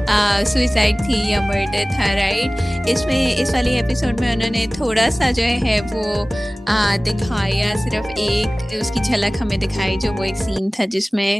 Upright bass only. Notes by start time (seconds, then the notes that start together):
Already playing: B1
0.46 C2
0.99 C2
1.34 G2
1.52 G2
2.05 D#2
2.59 F2
3.12 F2
3.47 C2
3.65 A#1
4.18 A#1
4.71 D#2
5.06 A#1
5.24 D#2
5.59 A#1
5.77 D#2
6.13 A#1
6.31 C2
6.84 A#1
7.19 F2
7.37 A#1
7.72 A#1
7.90 D#2
8.25 A#1
8.44 A#1
8.97 G#1
9.32 D#2
9.50 G#1
9.85 D#2
10.03 G#1
10.38 D#2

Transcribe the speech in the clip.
سوئسائڈ تھی یا مرڈر تھا رائٹ اس میں اس والی ایپیسوڈ میں انہوں نے تھوڑا سا جو ہے وہ دکھایا صرف ایک اس کی جھلک ہمیں دکھائی جو وہ ایک سین تھا جس میں